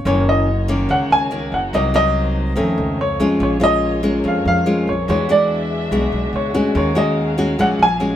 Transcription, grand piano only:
0.07 C#5
0.29 D#5
0.91 F#5
1.12 G#5
1.54 F#5
1.75 D#5
1.96 D#5
3.01 C#5
3.43 C#5
3.64 D#5
4.28 F5
4.48 F5
4.89 C#5
5.10 C#5
5.31 D5
6.36 C#5
6.77 C#5
6.98 D#5
7.61 F#5
7.83 G#5

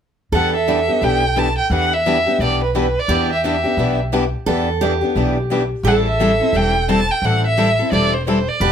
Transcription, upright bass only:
0.32 E2
1.02 B1
1.70 E2
2.39 B1
3.08 E2
3.77 B1
4.46 E2
5.15 B1
5.83 A1
6.53 E1
7.22 A1
7.92 E1
8.60 E1

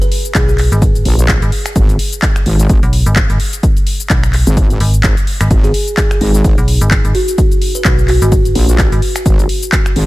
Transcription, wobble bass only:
1.05 A#1
1.76 G#1
2.46 G#1
2.69 G#1
4.47 G#1
5.04 G#1
5.51 G#1
6.21 G#1
6.44 G#1
8.55 A#1
9.26 G#1
9.96 G#1

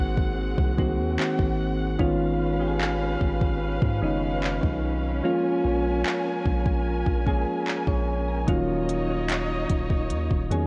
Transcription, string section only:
Already playing: C4 G#4 F#5
1.18 F#5
2.00 C#4 B4 F5
5.24 A#4 G#5
8.48 D#4 C#5 D#5

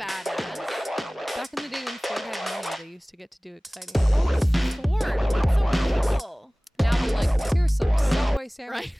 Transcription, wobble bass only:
0.26 G#1
0.85 G#1
1.15 G#1
2.04 F#1
2.63 G#1
3.95 G#1
4.24 C#2
5.00 G#1
5.60 G#1
5.89 G#1
6.79 F#1
7.39 G#1
7.81 G#1

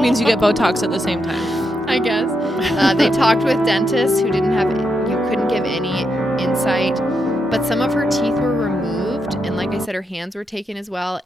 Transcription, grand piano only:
Already playing: D#1 D#2 F#3 A3 B3
0.20 F#3 A3 B3
0.48 F#3 A3 B3
0.76 F#3 A3 B3
1.04 E2
1.32 G3 B3 E4
1.60 G3 B3 E4
1.89 G3 B3 E4
2.17 G3 B3 E4
2.43 G3 B3 E4
2.71 C#2
2.97 G3 A3 E4
3.23 G3 A3 E4
3.50 G3 A3 E4
3.77 G3 A3 E4
4.03 G3 A3 E4
4.30 D2
4.57 F#3 A3 D4
4.84 F#3 A3 D4
5.11 F#3 A3 D4
5.37 F#3 A3 D4
5.64 F#3 A3 D4
5.91 C2
6.17 F#3 A3 D4
6.44 F#3 A3 D4
6.71 F#3 A3 D4
6.98 F#3 A3 D4
7.26 F#3 A3 D4
7.51 B1
7.80 G3 B3 D4
8.07 G3 B3 D4
8.36 D2
8.66 F#3 C4 D4
8.97 F#3 C4 D4
9.28 G1 G2
9.60 G3 B3 D4

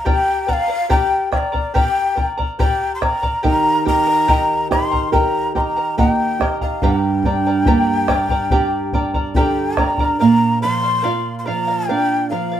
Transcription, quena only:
0.07 G5
0.49 F5 F#5
0.91 G5
1.34 F5
1.38 D5
1.75 G5
2.60 G5
2.95 C6
3.03 A#5
3.46 A#5
3.88 A#5
4.72 C6
5.13 A#5
5.57 A#5 C6
5.98 F#5
6.09 G5
6.62 F5
6.82 G5
9.35 G5
9.78 A#5
10.20 A#5
10.62 C6
11.39 C6
11.46 A#5
11.88 G5
12.30 F5

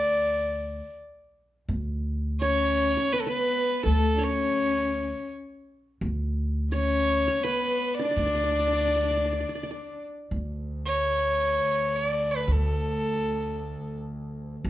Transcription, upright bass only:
Already playing: D2
1.69 D2
3.86 D2
6.01 D2
8.17 D2
10.31 D2
12.48 D2
14.65 D2

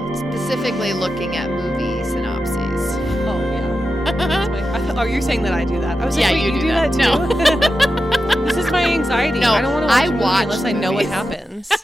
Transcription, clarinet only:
0.08 D5
1.04 C5
1.97 C5
2.43 A#4
2.90 C5
3.85 A#4
5.73 G4
7.12 F4
7.60 A4
8.54 A#4

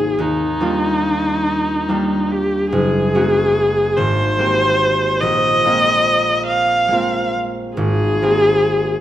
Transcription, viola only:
Already playing: G#4
0.20 D#4
2.32 G4
2.70 G#4
3.97 C5
5.20 D#5
6.47 F5
7.76 G#4

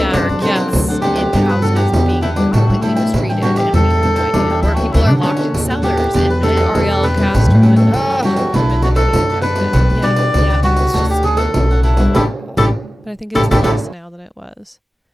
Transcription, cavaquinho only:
Already playing: A#4 C#5 E5
0.12 D4 C5 D5 F#5
0.42 D4 C5 D5 F#5
0.55 C5 D5 F#5
0.88 C5 D5 F#5
1.02 D4 C5 D5 F#5
1.16 C5 D5 F#5
1.32 D4 G4 B4 F#5
1.62 D4 G4 B4 F#5
1.75 D4 G4 B4 F#5
2.07 G4 B4 F#5
2.21 D4 G4 B4 F#5
2.36 G4 B4 F#5
2.53 D4 A4 E5 G5
2.81 D4 A4 E5 G5
2.95 A4 E5 G5
3.29 A4 E5 G5
3.42 D4 A4 E5 G5
3.55 A4 E5 G5
3.73 D4 A4 E5 G5
4.01 D4 A4 E5 G5
4.16 D4 A4 E5 G5
4.51 A4 E5 G5
4.63 D4 A4 E5 G5
4.76 A4 E5 G5
4.94 D4 A4 C#5 F#5
5.22 D4 A4 C#5 F#5
5.36 A4 C#5 F#5
5.69 A4 C#5 F#5
5.82 D4 A4 C#5 F#5
5.97 A4 C#5 F#5
6.13 E4 G4 B4 D5
6.42 E4 G4 B4 D5
6.56 E4 G4 B4 D5
6.90 G4 B4 D5
7.02 E4 G4 B4 D5
7.17 G4 B4 D5
7.34 G4 A4 C#5 G5
7.62 G4 A4 C#5 G5
7.76 A4 C#5 G5
8.10 A4 C#5 G5
8.23 G4 A4 C#5 G5
8.37 A4 C#5 G5
8.53 D4 A4 B4 D5
8.82 D4 A4 B4 D5
8.95 D4 A4 B4 D5
9.30 A4 B4 D5
9.41 D4 A4 B4 D5
9.55 A4 B4 D5
9.73 F#4 G4 B4 D5
10.03 F#4 G4 B4 D5
10.16 G4 B4 D5
10.50 G4 B4 D5
10.62 F#4 G4 B4 D5
10.76 G4 B4 D5
10.93 D4 A4 C#5 F#5
11.24 D4 A4 C#5 F#5
11.37 D4 A4 C#5 F#5
11.71 A4 C#5 F#5
11.84 D4 A4 C#5 F#5
11.98 A4 C#5 F#5
12.16 G4 A4 D5
12.58 G4 A4 D5
13.36 G4 A4 D5
13.52 G4 A4 D5
13.64 G4 A4 D5

